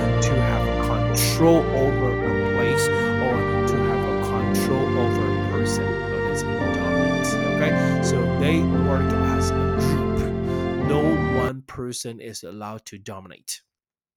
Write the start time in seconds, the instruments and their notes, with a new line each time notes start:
Already playing: double bass section A#1, cello section A#2, felt piano A#2, french horn section F3, violin section D4 F4 F5, clarinet A#4, flute section A#4, viola section D5, cor anglais D5
0.35 felt piano A#3
0.72 felt piano D4
1.08 french horn section G3, violin section F4 G5, clarinet G4, felt piano A#4
1.47 felt piano F4, violin section A4
1.85 felt piano D4, violin section G4
2.21 double bass section G1, cello section G2, felt piano G2, viola section A#3 G4, french horn section A#3, clarinet A#4, violin section F5 A#5
2.60 felt piano D3
2.96 felt piano A#3
3.32 felt piano D3, french horn section G3, clarinet G4, violin section G5
3.68 felt piano F4
4.03 felt piano D3
4.38 felt piano G2, french horn section F3, clarinet F4, violin section F5
4.76 felt piano A#3
5.14 felt piano D3
5.50 french horn section A#3, felt piano A#3, clarinet A#4, violin section A#5
5.89 felt piano F4
6.25 felt piano D3
6.59 double bass section F1, cello section F2, felt piano F2, viola section A3 G4, french horn section D4, clarinet D5, violin section F5 D6
6.97 felt piano C3
7.32 felt piano A3
7.66 felt piano C3, french horn section C4, clarinet C5, violin section C6
8.04 felt piano F4
8.38 felt piano C3
8.72 felt piano F2, french horn section A3, clarinet A4, violin section A5
9.09 felt piano A3
9.42 felt piano C3
9.76 french horn section F3, felt piano A3, clarinet F4, violin section F5
10.12 felt piano F4
10.46 felt piano C3, french horn section F3, clarinet F4, violin section F5
10.80 cello section D#2, double bass section D#2, felt piano D#2, viola section D#3 A#3, french horn section G3, clarinet G4, violin section G5
10.99 viola section G3
11.17 felt piano A#2, viola section A#3
11.35 viola section D#4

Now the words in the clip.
to have a control over a place or to have a control over a person. Oh, that's been dominate. Okay, so they work as a group. No one person is allowed to dominate.